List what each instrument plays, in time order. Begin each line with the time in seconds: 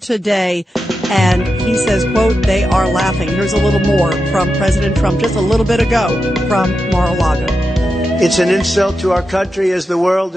0.75 snare
0.89 snare
1.03 snare
1.17 mid tom
1.31 upright bass B1, string machine D#3 F#3 B3 F#4, fm electric piano B3 D#4 F#4 B4, lead electric guitar B4, kick, closed hi-hat
1.39 lead electric guitar C#5
1.46 lead electric guitar B4, closed hi-hat
1.59 upright bass B1, fm electric piano B3 D#4 F#4 B4, closed hi-hat
1.74 closed hi-hat
1.87 upright bass B1, cross-stick, closed hi-hat
2.01 closed hi-hat
2.15 upright bass B1, lead electric guitar C#5, closed hi-hat
2.30 closed hi-hat
2.44 upright bass B1, lead electric guitar D#5, kick, closed hi-hat
2.57 closed hi-hat
2.71 upright bass B1, fm electric piano B3 C#4 F#4 B4, kick, closed hi-hat
2.78 fm electric piano D#4
2.86 closed hi-hat
3.00 upright bass B1, lead electric guitar B4, cross-stick, closed hi-hat
3.14 closed hi-hat
3.28 upright bass B1, lead electric guitar C#5, closed hi-hat
3.42 closed hi-hat
3.55 upright bass C#2, string machine C#3 E3 G#3 D#5, fm electric piano C#4 D#4 E4 G#4, closed hi-hat
3.70 closed hi-hat
3.84 upright bass C#2, fm electric piano C#4 D#4 E4 G#4, closed hi-hat
3.98 closed hi-hat
4.12 upright bass C#2, cross-stick, closed hi-hat
4.26 closed hi-hat
4.40 upright bass C#2, closed hi-hat
4.54 closed hi-hat
4.68 upright bass C#2, kick, closed hi-hat
4.82 closed hi-hat
4.96 upright bass C#2, fm electric piano C#4 D#4 E4 B4, kick, closed hi-hat
5.10 closed hi-hat
5.24 upright bass C#2, cross-stick, closed hi-hat
5.38 closed hi-hat
5.52 upright bass C#2, kick, closed hi-hat
5.66 closed hi-hat
5.80 upright bass B1, string machine D#3 F#3 B3 F#4, fm electric piano B3 D#4 F#4 B4, lead electric guitar B4, kick, closed hi-hat
5.94 closed hi-hat
6.08 upright bass B1, fm electric piano B3 C#4 F#4 C#5, closed hi-hat
6.14 fm electric piano D#4
6.22 closed hi-hat
6.36 upright bass B1, cross-stick, closed hi-hat
6.50 closed hi-hat
6.64 upright bass B1, lead electric guitar C#5, closed hi-hat
6.78 closed hi-hat
6.92 upright bass B1, kick, closed hi-hat
7.06 closed hi-hat
7.20 upright bass B1, fm electric piano B3 D#4 F#4 B4, kick, closed hi-hat
7.34 closed hi-hat
7.48 upright bass B1, lead electric guitar D#5, cross-stick, closed hi-hat
7.62 closed hi-hat
7.76 upright bass E2, string machine E3 G#3 G#4, fm electric piano B3 E4 G4 B4, kick, closed hi-hat
7.83 fm electric piano G#4
7.90 closed hi-hat
8.04 lead electric guitar E5, closed hi-hat
8.18 closed hi-hat
8.32 upright bass E2, fm electric piano B3 E4 G#4 B4, closed hi-hat
8.47 closed hi-hat
8.60 upright bass E2, lead electric guitar D#5, cross-stick, closed hi-hat
8.75 closed hi-hat
8.89 upright bass E2, closed hi-hat
9.03 closed hi-hat
9.16 upright bass E2, kick, closed hi-hat
9.30 closed hi-hat
9.44 upright bass E2, fm electric piano B3 E4 G#4 B4, kick, closed hi-hat
9.59 closed hi-hat
9.73 upright bass E2, cross-stick, closed hi-hat
9.87 closed hi-hat
10.01 upright bass E2, kick, closed hi-hat
10.15 closed hi-hat